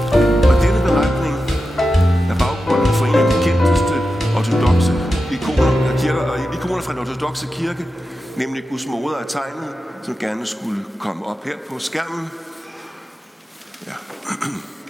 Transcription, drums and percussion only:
0.13 kick soft
0.13 ride medium
0.43 kick medium
0.43 ride medium
0.58 hi-hat pedal medium
0.88 ride soft
1.03 kick soft
1.03 ride medium
1.48 kick soft
1.48 hi-hat pedal medium
1.48 ride medium
1.79 ride soft
1.94 kick soft
1.94 ride medium
2.39 kick soft
2.39 hi-hat pedal medium
2.39 ride medium
2.70 ride soft
2.85 kick soft
2.85 ride medium
3.30 kick soft
3.30 hi-hat pedal medium
3.30 ride medium
3.75 kick soft
3.75 ride medium
4.21 kick soft
4.21 hi-hat pedal medium
4.21 ride medium
4.51 ride soft
4.66 kick soft
4.66 ride soft
5.11 kick soft
5.11 hi-hat pedal medium
5.11 ride medium
5.42 snare soft
5.42 ride soft
5.57 kick soft
5.57 crash medium
5.87 cymbal swell soft

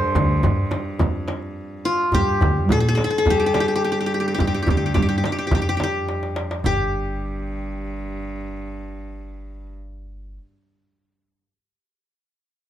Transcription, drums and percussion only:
0.15 frame drum medium
0.15 darbuka dum medium
0.43 darbuka dum medium
0.43 frame drum medium
0.71 darbuka tek medium
0.71 frame drum medium
0.99 darbuka dum medium
0.99 frame drum medium
1.28 darbuka tek medium
1.28 frame drum medium
1.43 darbuka ka soft
2.12 darbuka dum medium
2.12 frame drum medium
2.41 darbuka dum medium
2.41 frame drum loud
2.69 darbuka dum medium
2.69 frame drum loud
2.98 darbuka tek medium
2.98 frame drum medium
3.26 darbuka dum medium
3.26 frame drum medium
3.54 darbuka tek medium
3.54 frame drum medium
3.68 darbuka ka soft
4.39 darbuka dum medium
4.39 frame drum medium
4.67 darbuka dum medium
4.67 frame drum medium
4.95 darbuka dum medium
4.95 frame drum medium
5.24 darbuka tek medium
5.24 frame drum medium
5.51 darbuka dum medium
5.51 frame drum medium
5.66 darbuka ka soft
5.80 darbuka tek medium
5.80 frame drum medium
5.95 darbuka ka soft
6.09 darbuka tek medium
6.23 darbuka ka medium
6.36 darbuka tek medium
6.51 darbuka ka medium
6.64 frame drum medium
6.64 darbuka dum medium

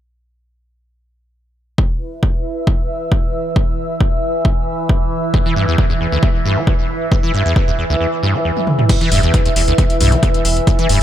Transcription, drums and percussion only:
1.78 kick loud
2.23 kick loud
2.67 kick loud
3.12 kick loud
3.56 kick loud
4.00 kick loud
4.45 kick loud
4.89 kick loud
5.34 kick loud
5.78 kick loud
6.23 kick loud
6.67 kick loud
7.12 kick loud
7.56 kick loud
8.57 high tom soft
8.67 mid tom medium
8.79 mid tom medium
8.89 kick loud
8.89 closed hi-hat medium
8.89 crash medium
9.01 closed hi-hat medium
9.12 open hi-hat loud
9.23 closed hi-hat medium
9.34 kick loud
9.34 closed hi-hat medium
9.46 closed hi-hat medium
9.56 open hi-hat loud
9.68 closed hi-hat medium
9.78 kick loud
9.78 closed hi-hat medium
9.90 closed hi-hat medium
10.01 open hi-hat loud
10.12 closed hi-hat medium
10.23 kick loud
10.23 closed hi-hat medium
10.34 closed hi-hat medium
10.45 open hi-hat loud
10.57 closed hi-hat medium
10.67 kick loud
10.67 closed hi-hat medium
10.79 closed hi-hat medium
10.89 open hi-hat loud

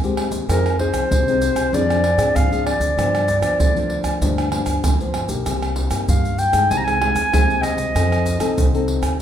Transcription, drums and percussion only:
0.04 pandeiro soft
0.04 shaker soft
0.17 pandeiro medium
0.17 tamborim medium
0.32 pandeiro medium
0.32 shaker medium
0.32 surdo soft
0.49 pandeiro medium
0.49 tamborim medium
0.49 shaker medium
0.49 surdo soft
0.66 pandeiro soft
0.66 tamborim medium
0.66 shaker soft
0.79 pandeiro medium
0.79 surdo soft
0.94 pandeiro medium
0.94 tamborim medium
0.94 shaker medium
1.12 pandeiro medium
1.12 shaker medium
1.12 surdo medium
1.28 pandeiro soft
1.28 shaker soft
1.42 pandeiro medium
1.42 shaker medium
1.56 pandeiro medium
1.56 tamborim medium
1.56 shaker medium
1.56 surdo soft
1.74 pandeiro medium
1.74 shaker medium
1.74 surdo medium
1.90 pandeiro soft
1.90 tamborim medium
1.90 shaker soft
2.04 pandeiro medium
2.04 tamborim medium
2.19 pandeiro medium
2.19 tamborim medium
2.19 shaker medium
2.19 surdo soft
2.36 pandeiro medium
2.36 tamborim medium
2.36 shaker medium
2.36 surdo medium
2.52 pandeiro soft
2.52 shaker soft
2.67 pandeiro medium
2.67 tamborim medium
2.67 surdo soft
2.81 pandeiro medium
2.81 shaker medium
2.81 surdo soft
2.99 pandeiro medium
2.99 tamborim medium
2.99 shaker medium
2.99 surdo medium
3.15 pandeiro soft
3.15 tamborim medium
3.15 shaker soft
3.28 pandeiro medium
3.28 shaker medium
3.28 surdo soft
3.43 pandeiro medium
3.43 tamborim medium
3.43 shaker medium
3.60 pandeiro medium
3.60 shaker medium
3.60 surdo medium
3.76 pandeiro soft
3.76 shaker soft
3.90 pandeiro medium
4.04 pandeiro medium
4.04 tamborim medium
4.04 shaker medium
4.04 surdo soft
4.22 pandeiro medium
4.22 shaker medium
4.22 surdo medium
4.38 pandeiro soft
4.38 tamborim medium
4.38 shaker soft
4.52 pandeiro medium
4.52 tamborim medium
4.66 pandeiro soft
4.66 tamborim medium
4.66 shaker medium
4.66 surdo soft
4.84 pandeiro medium
4.84 tamborim medium
4.84 shaker medium
4.84 surdo loud
5.00 pandeiro soft
5.00 shaker soft
5.14 pandeiro medium
5.14 tamborim medium
5.29 pandeiro medium
5.29 shaker medium
5.29 surdo soft
5.46 pandeiro medium
5.46 tamborim medium
5.46 shaker medium
5.46 surdo medium
5.62 pandeiro soft
5.62 tamborim medium
5.62 shaker soft
5.76 pandeiro medium
5.76 surdo soft
5.91 pandeiro medium
5.91 tamborim medium
5.91 shaker medium
6.09 pandeiro medium
6.09 shaker medium
6.09 surdo medium
6.25 pandeiro soft
6.25 shaker soft
6.39 pandeiro medium
6.39 shaker medium
6.53 pandeiro medium
6.53 tamborim medium
6.53 shaker medium
6.53 surdo soft
6.71 pandeiro medium
6.71 shaker medium
6.71 surdo medium
6.88 pandeiro soft
6.88 tamborim medium
6.88 shaker soft
7.02 pandeiro medium
7.02 tamborim medium
7.16 pandeiro medium
7.16 tamborim medium
7.16 shaker medium
7.16 surdo soft
7.34 pandeiro medium
7.34 tamborim medium
7.34 shaker medium
7.34 surdo loud
7.50 pandeiro soft
7.50 shaker soft
7.63 pandeiro medium
7.63 tamborim medium
7.63 shaker medium
7.78 pandeiro medium
7.78 shaker medium
7.78 surdo soft
7.96 pandeiro medium
7.96 tamborim medium
7.96 shaker medium
7.96 surdo medium
8.12 pandeiro soft
8.12 tamborim medium
8.12 shaker soft
8.26 pandeiro medium
8.26 shaker medium
8.26 surdo soft
8.40 pandeiro medium
8.40 tamborim medium
8.40 shaker medium
8.58 pandeiro medium
8.58 shaker medium
8.58 surdo medium
8.75 pandeiro soft
8.75 shaker soft
8.88 pandeiro medium
9.03 pandeiro medium
9.03 tamborim medium
9.03 shaker medium
9.03 surdo soft

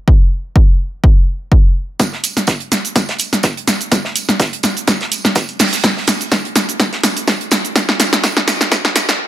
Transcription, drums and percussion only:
0.08 kick loud
0.56 kick loud
1.04 kick loud
1.52 kick loud
1.99 kick loud
1.99 snare soft
1.99 closed hi-hat medium
1.99 tambourine medium
1.99 cabasa soft
2.13 snare soft
2.24 open hi-hat loud
2.24 tambourine medium
2.24 cabasa medium
2.37 snare soft
2.37 closed hi-hat medium
2.37 cabasa soft
2.47 kick loud
2.47 snare loud
2.47 closed hi-hat medium
2.47 tambourine medium
2.47 cabasa soft
2.60 closed hi-hat soft
2.72 snare soft
2.72 open hi-hat loud
2.72 tambourine medium
2.72 cabasa medium
2.85 closed hi-hat medium
2.85 cabasa soft
2.96 kick loud
2.96 snare medium
2.96 closed hi-hat medium
2.96 tambourine medium
2.96 cabasa soft
3.09 snare medium
3.09 closed hi-hat soft
3.19 open hi-hat loud
3.19 tambourine medium
3.19 cabasa medium
3.33 snare soft
3.33 closed hi-hat medium
3.33 cabasa soft
3.43 kick loud
3.43 snare loud
3.43 closed hi-hat medium
3.43 tambourine medium
3.43 cabasa soft
3.57 closed hi-hat soft
3.67 snare medium
3.67 open hi-hat loud
3.67 tambourine medium
3.67 cabasa medium
3.81 closed hi-hat medium
3.81 cabasa soft
3.92 kick loud
3.92 snare medium
3.92 closed hi-hat medium
3.92 tambourine medium
3.92 cabasa soft
4.05 snare medium
4.16 open hi-hat loud
4.16 tambourine medium
4.16 cabasa medium
4.29 snare medium
4.29 closed hi-hat medium
4.29 cabasa soft
4.40 kick loud
4.40 snare loud
4.40 closed hi-hat medium
4.40 tambourine medium
4.40 cabasa soft
4.53 closed hi-hat soft
4.63 snare medium
4.63 open hi-hat loud
4.63 tambourine medium
4.63 cabasa medium
4.77 closed hi-hat medium
4.77 cabasa soft
4.87 kick loud
4.87 snare medium
4.87 closed hi-hat medium
4.87 tambourine medium
4.87 cabasa soft
5.01 snare medium
5.01 closed hi-hat soft
5.12 open hi-hat loud
5.12 tambourine medium
5.12 cabasa medium
5.24 snare medium
5.24 closed hi-hat medium
5.24 cabasa soft
5.35 kick loud
5.35 snare loud
5.35 closed hi-hat medium
5.35 tambourine medium
5.35 cabasa soft
5.49 closed hi-hat soft
5.59 snare medium
5.59 open hi-hat medium
5.59 open hi-hat loud
5.59 cabasa medium
5.73 snare soft
5.73 closed hi-hat medium
5.73 cabasa soft
5.84 kick loud
5.84 snare medium
5.84 closed hi-hat medium
5.84 tambourine medium
5.84 cabasa soft
5.97 snare soft
6.07 snare medium
6.07 open hi-hat loud
6.07 tambourine medium
6.07 cabasa medium
6.21 closed hi-hat medium
6.21 cabasa soft
6.32 kick loud
6.32 snare loud
6.32 snare medium
6.32 closed hi-hat medium
6.32 tambourine medium
6.32 cabasa soft
6.45 closed hi-hat soft
6.55 snare medium
6.55 open hi-hat loud
6.55 tambourine medium
6.55 cabasa medium
6.69 closed hi-hat soft
6.69 cabasa soft
6.80 kick loud
6.80 snare medium
6.80 closed hi-hat medium
6.80 tambourine medium
6.80 cabasa soft
6.93 snare medium
6.93 closed hi-hat soft
7.03 snare medium
7.03 open hi-hat loud
7.03 tambourine medium
7.03 cabasa medium
7.17 closed hi-hat medium
7.17 cabasa soft
7.27 kick loud
7.27 snare medium
7.27 snare loud
7.27 closed hi-hat medium
7.27 tambourine medium
7.27 cabasa soft
7.41 closed hi-hat soft
7.51 snare medium
7.51 open hi-hat loud
7.51 tambourine medium
7.51 cabasa medium
7.65 closed hi-hat soft
7.65 cabasa soft
7.76 kick loud
7.76 snare medium
7.76 closed hi-hat medium
7.76 tambourine medium
7.76 cabasa soft
7.89 snare medium
8.00 snare medium
8.00 open hi-hat loud
8.00 tambourine medium
8.00 cabasa medium
8.13 snare medium
8.13 closed hi-hat medium
8.13 cabasa soft
8.23 kick loud
8.23 snare loud
8.23 closed hi-hat medium
8.23 tambourine loud
8.23 cabasa soft
8.37 snare medium
8.37 closed hi-hat soft
8.48 snare loud
8.48 open hi-hat loud
8.48 tambourine medium
8.48 cabasa medium
8.61 snare medium
8.61 closed hi-hat soft
8.61 cabasa soft
8.72 kick loud
8.72 snare loud
8.72 closed hi-hat medium
8.72 tambourine medium
8.72 cabasa soft
8.84 snare medium
8.84 closed hi-hat soft
8.96 snare loud
8.96 open hi-hat loud
8.96 tambourine medium
8.96 cabasa medium
9.09 snare medium
9.09 closed hi-hat soft
9.09 cabasa soft

